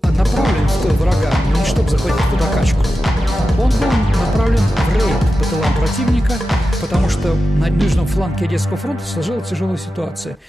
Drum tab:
CC |----------------|----------------|----------------|----------------|
HH |xxoxxxoxxxoxxxox|xxoxxxoxxxoxxxox|xxoxxxoxxxoxxxox|xxoxxxoxxxoxxxox|
TB |xxxxx-xxx-xxxxxx|xxxxx-xxx-xxxxxx|xxxxx-xxx-xxxxxx|xxxxx-xxx-xxxxxx|
CP |----x-------x---|----x-x-----x---|----x-------x---|----x-x-----x---|
SD |--r--r--r--r--r-|-r--r--r--r--r--|r--r--r--r--r--r|--r--r--r--r--r-|
BD |o---o---o---o---|o---o---o---o---|o---o---o---o---|o---o---o---o---|

CC |x---------------|----------------|
HH |----------------|----------------|
TB |----------------|----------------|
CP |----------------|----------------|
SD |--------o-------|----------------|
BD |o--------o------|----------------|